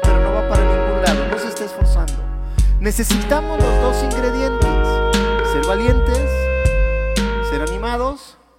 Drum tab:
HH |x-x-x-x-x-x-x-o-|x-x-x-x-x-x-x-x-|
SD |----or------o---|----or------o---|
BD |o-o----o--o---o-|--o----o--o-----|